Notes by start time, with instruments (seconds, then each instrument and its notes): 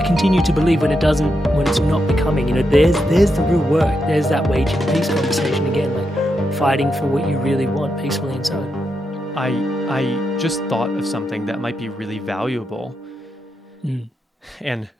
Already playing: 808-style bass G1, synth pluck G2, analog synth pad D3 G3 A#4, grand piano F5
0.16 synth pluck G2, 808-style bass G2, synth bell A#5
0.27 808-style bass G1
0.38 808-style bass G1, synth pluck G2, grand piano G5, kick
0.59 synth pluck G2, grand piano F5
0.70 808-style bass A#2
0.81 synth pluck G2, grand piano D#5
0.86 808-style bass G1
1.02 808-style bass G1, kick
1.23 808-style bass A#1, synth pluck G2
1.34 808-style bass G1
1.45 808-style bass G1, synth pluck G2, grand piano D5, kick
1.66 808-style bass D2, synth pluck G2, grand piano A#4, snare, clap
1.77 808-style bass G2, kick
1.88 synth pluck G2
2.09 808-style bass G1, synth pluck G2, grand piano A4, kick
2.31 synth pluck G2
2.52 synth pluck G2
2.74 808-style bass G1, grand piano C5, kick
2.84 808-style bass A#1, kick
2.95 synth pluck G2, grand piano D5, snare, clap
3.06 808-style bass D3
3.16 808-style bass G1, synth pluck G2, grand piano D#5, kick
3.38 808-style bass D2, synth pluck G2, grand piano F5
3.59 synth pluck G2
3.81 synth pluck G2, grand piano G5, kick
4.02 synth pluck G2, grand piano F5
4.23 synth pluck G2, grand piano D#5
4.45 kick
4.56 kick
4.66 synth pluck G2, snare
4.74 snare
4.81 snare
4.88 synth pluck G2, grand piano D5, snare
4.95 snare
5.02 snare
5.09 synth pluck G2, grand piano A#4, snare
5.16 snare
5.24 snare
5.31 synth pluck G2, snare
5.38 snare
5.45 snare
5.52 synth pluck G2, grand piano A4
5.74 synth pluck G2, grand piano A#4
5.95 synth pluck G2
6.17 grand piano C5
6.38 synth pluck G2, grand piano D5
6.59 synth pluck G2, grand piano D#5
6.81 synth pluck G2, grand piano F5
7.02 synth pluck G2
7.23 synth pluck G2
7.45 synth pluck G2
7.66 synth pluck G2
8.09 synth pluck G2
8.31 synth pluck G2
8.52 synth pluck G2
8.74 synth pluck G2
8.95 analog synth pad G3 D4 A#4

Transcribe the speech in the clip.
continue to believe when it doesn't, when it's not becoming? You know, there's there's the real work. There's that waging peace conversation again, like fighting for what you really want peacefully inside. I I just thought of something that might be really valuable, and